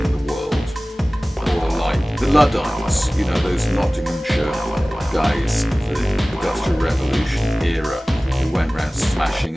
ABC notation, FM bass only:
X:1
M:4/4
L:1/16
Q:"Swing 16ths" 1/4=127
K:Am
V:1 name="FM bass" clef=bass
z4 A,,, z8 z3 | A,,,2 G,,,2 A,,, z4 B,,, C,,2 C,, A,,,3 | z4 A,,, z8 A,,,3 | A,,,2 G,,,2 A,,, z4 B,,, C,,2 C,, A,,,3 |
z4 A,,, C,,2 z4 A,,,2 z2 C,, |]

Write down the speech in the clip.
in the world. Or like the Luddites, you know, those Nottinghamshire guys of the Industrial Revolution era who went round smashing